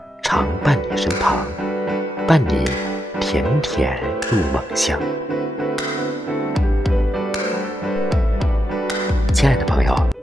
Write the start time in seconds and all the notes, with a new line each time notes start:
0.32 G3 D4 F#4 A4 B4
0.61 G3 D4 F#4 A4 B4
0.90 G3 D4 F#4 A4 B4
1.11 finger snap
1.29 G3 D4 F#4 A4 B4
1.58 G3 D4 F#4 A4 B4
1.87 G3 D4 F#4 A4 B4
2.17 G3 D4 F#4 A4 B4
2.46 G3 D4 F#4 A4 B4
2.66 finger snap
2.85 G3 D4 F#4 A4 B4
3.14 G3 D4 F#4 A4 B4
3.43 A3 E4 G4 B4 C5
3.73 A3 E4 G4 B4 C5
4.02 A3 E4 G4 B4 C5
4.22 finger snap
4.41 A3 E4 G4 B4 C5
4.70 A3 E4 G4 B4 C5
4.99 D3 A3 C4 E4 F#4 B4
5.28 D3 A3 C4 E4 F#4 B4
5.58 D3 A3 C4 E4 F#4 B4
5.78 finger snap
5.97 D3 A3 C4 E4 F#4 B4
6.26 D3 A3 C4 E4 F#4 A4
6.55 G3 D4 F#4 A4 B4 D5, kick
6.85 G3 D4 F#4 A4 B4, kick
7.14 G3 D4 F#4 A4 B4
7.34 finger snap
7.53 G3 D4 F#4 A4 B4
7.82 G3 D4 F#4 A4 B4
8.11 G3 D4 F#4 A4 B4, kick
8.40 G3 D4 F#4 A4 B4, kick
8.69 G3 D4 F#4 A4 B4
8.90 finger snap
9.08 G3 D4 F#4 A4 B4, kick
9.29 kick
9.38 G3 D4 F#4 A4 B4
9.67 A3 C4 E4 G4 A4 B4 C5, kick, riser
9.96 A3 E4 G4 B4 C5, kick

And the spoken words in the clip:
常伴你身旁，伴你甜甜入梦乡。亲爱的朋友，